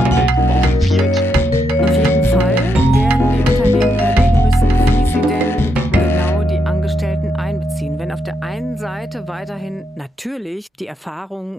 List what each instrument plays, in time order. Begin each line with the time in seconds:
Already playing: upright bass B1, grand piano F#3 A#3 C#4 F4, vibraphone G#5
0.05 low timbale
0.11 vibraphone F#5, high conga, short guiro
0.17 low timbale
0.28 high conga, high timbale, long guiro, claves
0.37 grand piano F#3 A#3 C#4 D#4
0.47 high conga
0.55 grand piano F#3 A#3 C#4 D#4
0.63 vibraphone A#4, high conga, high timbale, low timbale, short guiro, claves
0.81 upright bass F#2, high conga, short guiro
0.90 grand piano F#3 A#3 C#4 D#4
0.99 vibraphone C#5, high conga, high timbale, long guiro
1.17 high conga, high timbale
1.34 upright bass D#2, high conga, high timbale, low timbale, short guiro, claves
1.52 vibraphone A#4, high conga, short guiro
1.69 vibraphone C#5, high conga, high timbale, long guiro
1.79 grand piano F#3 A#3 C#4 F4
1.87 high conga, high timbale
1.96 grand piano F#3 A#3 C#4 F#4
2.05 vibraphone C#5, high conga, high timbale, low timbale, short guiro, claves
2.23 upright bass A#1, short guiro
2.32 grand piano F#3 A#3 C#4 F4
2.40 high conga, high timbale, long guiro
2.57 high conga, high timbale, claves
2.75 upright bass F1, vibraphone A#5, high conga, low timbale, short guiro
2.93 vibraphone G#5, high conga, short guiro
3.11 high conga, high timbale, long guiro, claves
3.20 grand piano G#3 B3 D#4 F4
3.28 high conga
3.39 grand piano G#3 B3 D#4 G#4
3.46 vibraphone B4, high conga, high timbale, low timbale, short guiro, claves
3.64 upright bass G#1, high conga, short guiro
3.73 grand piano G#3 B3 D#4 F4
3.81 vibraphone D#5, high conga, high timbale, long guiro
3.99 vibraphone F5, high conga, high timbale
4.17 upright bass E1, high conga, high timbale, low timbale, short guiro, claves
4.34 vibraphone F#5, high conga, short guiro
4.52 high conga, high timbale, long guiro
4.62 grand piano G#3 B3 D4 F#4
4.69 high conga, high timbale
4.79 grand piano G#3 B3 D4 F#4
4.87 high conga, high timbale, low timbale, short guiro, claves
5.05 upright bass E2, short guiro
5.14 grand piano G#3 B3 D4 F#4
5.23 high conga, high timbale, long guiro
5.41 high conga, high timbale, claves
5.58 upright bass D#2, high conga, short guiro
5.75 high conga, low timbale, short guiro
5.92 upright bass D#2, grand piano F#3 A#3 C#4, vibraphone D#5, low conga, low timbale, long guiro, claves
5.96 grand piano F4